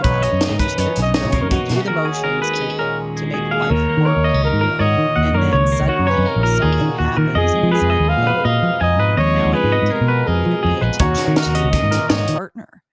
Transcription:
0.02 B1 B2 D#4 B4 C#5, kick, closed hi-hat
0.22 C#4 D#5, closed hi-hat
0.32 F#2
0.41 D#3 A#3, snare, closed hi-hat
0.50 G#2
0.59 C#4 B4, kick, closed hi-hat
0.77 F#2 D#4 B4 C#5, closed hi-hat
0.96 B1 F#2 C#4, closed hi-hat
1.02 D#5
1.14 C#5 D#5, snare, closed hi-hat
1.24 B2
1.32 A#3 C#5, kick, closed hi-hat
1.42 F#2 A#4
1.50 B2 D#4 F#4, kick, closed hi-hat
1.69 B2 A#3, snare, closed hi-hat
1.76 F#4
1.80 C#4
1.87 D#2 F#4 G#4 A#4
2.05 C#4 G#4
2.24 D#3 G#3 A#4
2.42 A#3 B4
2.54 C#4
2.62 D#4
2.70 F#4
2.79 A#2 C#4 A#4
3.17 G#3
3.34 D#2 F#4 G#4
3.51 A#3 G#4 F5
3.62 C#4
3.70 D#2 A#4 C#5
3.89 A#3
3.97 D#3
4.05 D#3 A#4 C#5
4.16 D#2
4.24 A#3 D#5
4.34 C#2 C#4
4.44 A#3 A#4
4.53 G#2
4.61 A#2 A#4
4.79 G#2 F#4 C#5 D#5
4.98 D#3
5.16 D#2 F#5
5.34 F#2 A#3 A#4 C#5
5.53 C#2 D#2 C#5
5.72 A#3
5.80 C#2
5.89 D#3 F#4
5.99 F#2
6.07 C#4 B4 C#5
6.18 F#2
6.26 A#3 A#4
6.36 A#1
6.43 A#2 A#4
6.62 D#2 D#4 G#4
6.72 F#4
6.81 D#3
6.98 D#2 F#4
7.16 D#2 D#3 A#4
7.35 F2 G#4 D#5
7.55 G#3
7.63 F3
7.72 F3 G#4 B4
7.81 F2
7.90 B3 D#5
8.00 D#2
8.09 G#3 F5
8.17 A#2
8.26 B2 B4
8.45 A#2 D#4 D#5 F5
8.62 F3
8.81 F2 D#5 G#5
8.99 G#2 G#3 B4
9.17 D#2 F2 C#5 D#5
9.36 G#3
9.45 D#2
9.53 F3 G#4 B4
9.64 G#2
9.72 B3 D#5
9.82 G#2
9.90 G#3 A#4
10.01 B2
10.08 B2 B4
10.27 F2 D#4 G#4 A#4
10.46 F3
10.63 F2 G#4
10.81 A#1 G#3 B4
10.99 D#2 D#3 A#3 C#4 F#4 C#5, kick, closed hi-hat
11.18 A#3, snare, closed hi-hat
11.27 D#3
11.36 D#3 F#4 A#4, snare, closed hi-hat
11.46 D#2
11.55 C#4 D#5, closed hi-hat
11.64 C#2
11.71 A#3 D#5, kick, snare, closed hi-hat
11.83 G#2
11.90 A#2 A#4, snare, closed hi-hat
12.08 G#2 D#4 C#5 D#5, snare, closed hi-hat
12.18 F#4
12.28 D#3, closed hi-hat

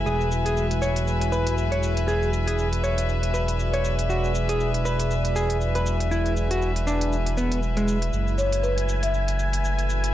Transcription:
Already playing: E4 F#4 G#4 B4 E5 G#5
0.06 E1 G#4 D5, cabasa
0.21 cabasa
0.32 cabasa
0.46 G#4, closed hi-hat, cabasa
0.57 cabasa
0.71 closed hi-hat, cabasa
0.82 C#5, cabasa
0.96 closed hi-hat, cabasa
1.07 cabasa
1.21 closed hi-hat, cabasa
1.32 B4, cabasa
1.47 closed hi-hat, cabasa
1.58 cabasa
1.72 C#5, closed hi-hat, cabasa
1.83 cabasa
1.97 closed hi-hat, cabasa
2.08 G#4, cabasa
2.23 cabasa
2.33 cabasa
2.47 G#4, closed hi-hat, cabasa
2.59 cabasa
2.73 closed hi-hat, cabasa
2.83 C#5, cabasa
2.98 closed hi-hat, cabasa
3.09 cabasa
3.23 closed hi-hat, cabasa
3.34 B4, cabasa
3.48 closed hi-hat, cabasa
3.59 cabasa
3.73 C#5, closed hi-hat, cabasa
3.85 cabasa
3.99 closed hi-hat, cabasa
4.10 F#4, cabasa
4.24 cabasa
4.35 cabasa
4.49 G#4, closed hi-hat, cabasa
4.60 cabasa
4.74 closed hi-hat, cabasa
4.85 B4, cabasa
5.00 closed hi-hat, cabasa
5.11 cabasa
5.25 closed hi-hat, cabasa
5.36 G#4, cabasa
5.50 closed hi-hat, cabasa
5.61 cabasa
5.75 B4, closed hi-hat, cabasa
5.86 cabasa
6.00 closed hi-hat, cabasa
6.11 E4, cabasa
6.26 closed hi-hat, cabasa
6.37 cabasa
6.51 F#4, closed hi-hat, cabasa
6.62 cabasa
6.76 closed hi-hat, cabasa
6.87 D4, cabasa
7.01 closed hi-hat, cabasa
7.12 cabasa
7.26 closed hi-hat, cabasa
7.37 B3, cabasa
7.52 closed hi-hat, cabasa
7.63 cabasa
7.77 G#3, closed hi-hat, cabasa
7.88 cabasa
8.02 closed hi-hat, cabasa
8.13 F#1 A3 E4 F#4 A4 G#6, cabasa
8.28 cabasa
8.38 C#5, cabasa
8.53 closed hi-hat, cabasa
8.63 B4, cabasa
8.73 G#5
8.78 closed hi-hat, cabasa
8.89 cabasa
9.03 E5, closed hi-hat, cabasa
9.14 cabasa
9.28 closed hi-hat, cabasa
9.39 cabasa
9.53 closed hi-hat, cabasa
9.65 cabasa
9.79 closed hi-hat, cabasa
9.90 cabasa
10.04 closed hi-hat, cabasa

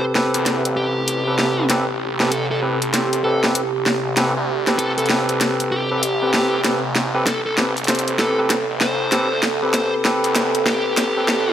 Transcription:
Already playing: C3 C4 G4 A4 B4
0.15 C4 G4 A4 B4, snare
0.34 E2, closed hi-hat
0.46 snare, closed hi-hat
0.65 A1, closed hi-hat
0.77 G4
1.08 A1, closed hi-hat
1.27 C4 G4 A4 B4
1.39 snare
1.59 A1
1.70 A1 C4 G4 A4 B4, snare, closed hi-hat
2.20 C4 G4 A4 B4, snare
2.31 A1 A4, closed hi-hat
2.51 A1 A4
2.62 C4 G4 A4 B4
2.82 closed hi-hat
2.93 C4 G4 A4 C5, snare, closed hi-hat
3.13 A1, closed hi-hat
3.24 A1 C4 G4 A4 B4
3.44 C4 G4 A4 B4, snare
3.55 closed hi-hat
3.75 A1
3.86 snare
4.17 C4 G4 A4 B4, snare, closed hi-hat
4.37 D2
4.67 C4 G4 A4 B4, snare, closed hi-hat
4.79 A1 A4, closed hi-hat
4.98 A1 A4, closed hi-hat
5.06 snare, closed hi-hat
5.10 C4 G4 A4 B4
5.29 C2, closed hi-hat
5.41 snare, closed hi-hat
5.60 G1, closed hi-hat
5.72 G4
5.91 A1 C4 G4 A4 B4
6.03 closed hi-hat
6.22 C4 G4 A4 B4
6.34 C4 G4 A4 B4, snare
6.53 E2
6.64 A1 C4 G4 A4 B4, snare, closed hi-hat
6.96 snare
7.15 C4 G4 A4 B4
7.27 A1 A4, snare, closed hi-hat
7.46 A1 A4
7.57 C4 G4 A4 B4, snare
7.77 closed hi-hat
7.84 snare, closed hi-hat
7.88 C4 G4 A4 C5, closed hi-hat
7.95 closed hi-hat
7.99 closed hi-hat
8.08 A1, closed hi-hat
8.19 A1 C4 G4 A4 B4, snare
8.39 C4 G4 A4 B4
8.50 snare, closed hi-hat
8.70 A1
8.81 C5, snare
9.12 C4 G4 A4 B4, snare, closed hi-hat
9.31 D2
9.43 snare
9.63 C4 G4 A4 B4
9.74 A1 C5, snare, closed hi-hat
10.05 C4 G4 A4 B4, snare
10.24 E2, closed hi-hat
10.36 snare, closed hi-hat
10.55 A1, closed hi-hat
10.67 G4, snare
10.97 A1, snare, closed hi-hat
11.17 C4 G4 A4 B4
11.28 snare

